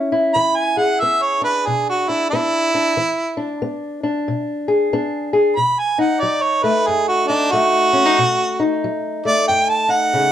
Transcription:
Already playing: E3 C#4 E4
0.12 E4
0.34 E3 B5
0.56 G#5
0.77 G#4 F#5
1.00 B3 E5
1.22 C#5
1.42 D4 B4
1.67 B2 G#4
1.89 F#4
2.09 D4 E4
2.30 B3 D4 E4
2.75 D4
2.97 E3
3.37 D4
3.62 B3
4.03 D4
4.28 B2
4.68 G#4
4.93 B3 D4
5.33 G#4
5.56 B2 B5
5.79 G#5
5.98 D#4 F#5
6.21 F#3 D5
6.42 C#5
6.63 A3 B4
6.87 F#2 G#4
7.08 F#4
7.28 D4 D#4
7.52 F#3 A3 F#4
7.93 C#4
8.06 D#4
8.18 B2
8.60 D#4
8.84 F#3
9.25 A3 D5
9.48 F#2 G5
9.69 A5
9.88 D#4 F#5
10.14 C#3

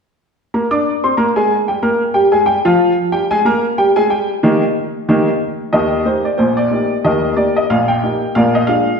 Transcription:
0.54 A#3 A#4 A#5
0.71 D4 D5 D6
1.04 C4 C5 C6
1.17 A#3 A#4 A#5
1.36 G#3 G#4 G#5
1.68 G3 G4 G5
1.83 A#3 A#4 A#5
2.14 G3 G4 G5
2.32 G#3 G#4 G#5
2.46 G3 G4 G5
2.65 F3 F4 F5
3.12 G3 G4 G5
3.31 G#3 G#4 G#5
3.45 A#3 A#4 A#5
3.78 G3 G4 G5
3.96 G#3 G#4 G#5
4.10 G3 G4 G5
4.43 D#3 A#3 D#4 G4
5.09 D#3 A#3 D#4 G4
5.73 D#2 D#3 G4 A#4 D#5
6.05 A#3 D#4 G4 C5
6.25 D5
6.38 A#1 A#2 C5
6.57 D5
6.71 A#3 D#4 G4
7.04 D#2 D#3 G4 A#4 D#5
7.37 A#3 D#4 G4 D5
7.57 D#5
7.70 A#1 A#2 F5
7.88 G5
8.03 A#3 D#4 G4
8.35 A#1 A#2 A#4 D5 F5
8.55 D#5
8.67 G#3 D4 F4 F5

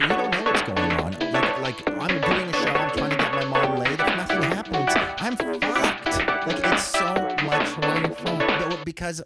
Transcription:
0.02 clap
0.10 B1 B3 D4 F#4 A4 C#5, kick, shaker
0.24 closed hi-hat, shaker
0.32 snare, open hi-hat, shaker
0.46 F#1 B3 D4 A4 C#5, closed hi-hat, shaker
0.54 D4, kick, snare, shaker
0.68 closed hi-hat, shaker
0.76 F#1 B3 D4 A4 C#5, open hi-hat, shaker
0.90 snare, closed hi-hat, shaker
0.99 kick, shaker
1.12 F#1, closed hi-hat, shaker
1.21 E4, open hi-hat, shaker
1.34 B3 D4 A4 C#5, closed hi-hat, shaker
1.43 F#1 B3 D4 A4 C#5, kick, snare, open hi-hat, shaker
1.56 closed hi-hat, shaker
1.65 open hi-hat, shaker
1.78 closed hi-hat, shaker
1.87 B1 D4, kick, shaker
2.01 closed hi-hat, shaker
2.09 C#4, snare, open hi-hat, shaker
2.23 F#1 B3 D4 A4 C#5, closed hi-hat, shaker
2.31 kick, snare, shaker
2.45 closed hi-hat, shaker
2.53 F#1 B3 D4 A4 C#5, open hi-hat, shaker
2.67 snare, closed hi-hat, shaker
2.75 B3 D4 A4 C#5, kick, shaker
2.89 F#1, closed hi-hat, shaker
2.97 C#4, open hi-hat, shaker
3.11 snare, closed hi-hat, shaker
3.19 F#1 B3 D4 A4 C#5, kick, snare, shaker
3.33 B3 D4 A4 C#5, closed hi-hat, shaker
3.41 open hi-hat, shaker
3.55 B3 D4 A4 C#5, closed hi-hat, shaker
3.63 E2 G4, kick, shaker
3.77 closed hi-hat, shaker
3.85 snare, open hi-hat, shaker
3.99 E1 E4 G4 D5 F#5, closed hi-hat, shaker
4.07 E4, kick, snare, shaker
4.21 closed hi-hat, shaker
4.29 E1 E4 G4 D5 F#5, open hi-hat, shaker
4.43 snare, closed hi-hat, shaker
4.51 kick, shaker
4.65 B1, closed hi-hat, shaker
4.73 F#4, open hi-hat, shaker
4.87 E4 G4 D5 F#5, closed hi-hat, shaker
4.96 E1 E4 G4 D5 F#5, kick, snare, open hi-hat, shaker
5.09 closed hi-hat, shaker
5.18 open hi-hat, shaker
5.31 closed hi-hat, shaker
5.40 E2 E4, kick, shaker
5.53 closed hi-hat, shaker
5.62 D4, snare, open hi-hat, shaker
5.75 E1 E4 G4 D5 F#5, closed hi-hat, shaker
5.84 kick, snare, shaker
5.98 closed hi-hat, shaker
6.06 E1 E4 G4 D5 F#5, open hi-hat, shaker
6.20 snare, closed hi-hat, shaker
6.28 E4 G4 D5 F#5, kick, shaker
6.42 B1, closed hi-hat, shaker
6.50 C#4, open hi-hat, shaker
6.64 E4 G4 D5 F#5, snare, closed hi-hat, shaker
6.72 E1, kick, snare, shaker
6.86 closed hi-hat, shaker
6.94 E4 G4 D5 E5, open hi-hat, shaker
7.08 closed hi-hat, shaker
7.16 B1 F#4, kick, shaker
7.30 closed hi-hat, shaker
7.38 snare, open hi-hat, shaker
7.52 F#1 B3 D4 A4 C#5, closed hi-hat, shaker
7.60 D4, kick, snare, shaker
7.74 closed hi-hat, shaker
7.82 F#1 B3 D4 A4 C#5, open hi-hat, shaker
7.96 snare, closed hi-hat, shaker
8.04 kick, shaker
8.18 F#1, closed hi-hat, shaker
8.26 E4, open hi-hat, shaker
8.40 B3 D4 A4 C#5, closed hi-hat, shaker
8.48 F#1 B3 D4 A4 C#5, kick, snare, open hi-hat, shaker
8.62 closed hi-hat, shaker
8.71 open hi-hat, shaker

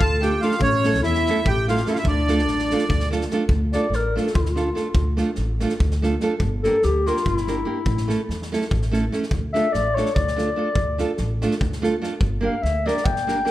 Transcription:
0.01 D2 A4 A5, kick
0.21 A3 D4 F4 G4 A4 G5, snare
0.41 A3 D4 F4 A4 F5, snare
0.51 snare
0.60 A1 C#4 C#5, kick
0.84 A3 C#4 E4 A4, snare
0.94 snare
1.02 E2 E4 E5, snare
1.15 snare
1.26 A3 C#4 E4, snare
1.30 A4
1.45 A1 G4 G5, kick
1.68 A3 C#4 E4 F4 A4 F5, snare
1.77 snare
1.86 A3 C#4 E4 A4 E5, snare
1.93 F4 F5, snare
1.98 E4 E5
2.04 D2 D4 D5, kick
2.28 A3 D4 F4 A4, snare
2.39 snare
2.47 A1, snare
2.59 snare
2.70 A3 D4 F4 A4, snare
2.78 snare
2.89 D2, kick
3.00 snare
3.11 A3 D4 F4 A4, snare
3.21 snare
3.31 A3 D4 F4 A4, snare
3.49 D2, kick
3.73 A3 D4 F4 A4 D5, snare
3.90 A1, snare
3.96 A#4
4.16 A3 D4 F4 A4, snare
4.27 snare
4.34 D2 F4, kick
4.41 E4
4.45 snare
4.50 F4
4.55 A3 D4 F4 A4, snare
4.75 A3 D4 F4 A4, snare
4.95 D2, kick
5.17 A3 D4 F4 A4, snare
5.35 A1, snare
5.60 A3 D4 F4 A4, snare
5.69 snare
5.80 D2, kick
5.91 snare
6.02 A3 D4 F4 A4, snare
6.20 A3 D4 F4 A4, snare
6.40 G1, kick
6.63 A#3 D4 G4 A4 A#4, snare
6.83 D2 G4, snare
7.06 A#3 D4 F4 G4 A#4, snare
7.17 snare
7.26 G1 E4, kick
7.37 snare
7.47 A#3 D4 G4 A#4, snare
7.65 A#3 D4 G4 A#4
7.86 A1, kick
7.97 snare
8.08 A3 C#4 E4 A4, snare
8.29 E2, snare
8.42 snare
8.52 A3 C#4 E4 A4, snare
8.62 snare
8.71 A1, kick
8.82 snare
8.91 A3 C#4 E4 A4, snare
9.12 A3 C#4 E4 A4, snare
9.23 snare
9.31 D2, kick
9.53 A3 D4 F4 A4 E5, snare
9.72 A1 D5, snare
9.95 A3 D4 F4 A4 C#5, snare
10.06 snare
10.15 D2 D5, kick
10.28 snare
10.36 A3 D4 F4 A4, snare
10.56 A3 D4 F4 A4
10.75 D2, kick
10.98 A3 D4 F4 A4, snare
11.17 A1, snare
11.42 A3 D4 F4 A4, snare
11.51 snare
11.61 D2, kick
11.72 snare
11.82 A3 D4 F4 A4, snare
12.02 A3 D4 F4 A4, snare
12.21 G1, kick
12.41 A#3 D4 G4 A#4
12.45 F5
12.62 D2 E5, snare
12.86 A#3 D4 G4 A#4 D5, snare
12.97 snare
13.06 G1 G5, kick
13.16 snare
13.27 A#3 D4 G4 A#4, snare
13.45 A#3 D4 G4 A#4, snare

